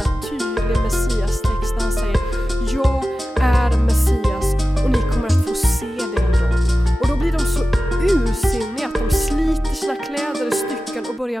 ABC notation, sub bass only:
X:1
M:4/4
L:1/16
Q:1/4=86
K:Fmix
V:1 name="Sub bass" clef=bass
F,,, z2 F,,,4 z E,,,6- E,,, z | C,, z2 C,,4 z2 G,,,4 z F,, z | B,,, z2 B,,,4 z F,,,6- F,,, z | E,,, z2 E,,,4 z8 z |]